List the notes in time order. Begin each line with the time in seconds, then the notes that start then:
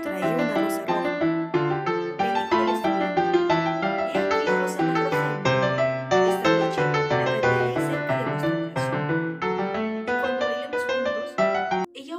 0.05 D4
0.22 E3 C4 E5
0.39 D4
0.55 G3 E4
0.88 F3 C4 A5
1.04 D4
1.21 E3 E4
1.54 D3 F4
1.70 G4
1.86 F3 A4
2.19 G3 G4 G5
2.35 A5
2.51 A3 F4 B5
2.67 A5
2.84 G3 E4 G5
3.00 D4
3.17 F3 G4 G5
3.33 F4
3.50 E3 E4 A5
3.66 G5
3.82 G3 F5
3.98 E5
4.14 G3 D4 G4
4.31 A4
4.47 F#3 B4
4.79 E3 G4
4.95 A4
5.12 D3 B4
5.45 C3 C5
5.62 D5
5.78 E5
6.11 F#3 F#4 D5
6.28 G4
6.44 E3 A4 C5
6.61 G4
6.77 D3 F#4 B4
6.94 A4
7.10 C3 F#4 D5
7.26 C5
7.43 B2 G4 B4
7.59 F#4
7.76 D3 E4
7.92 D4
8.09 C3 E5
8.26 D3
8.43 E3 D5
8.76 C3 C5
8.93 D3
9.09 E3 B4
9.42 F#3 A4
9.58 G3
9.74 A3
10.07 B3 B4
10.24 C5
10.41 D5
10.73 B4
10.89 C5
11.05 D5
11.38 G3 E5
11.54 F#5
11.71 F#3 G5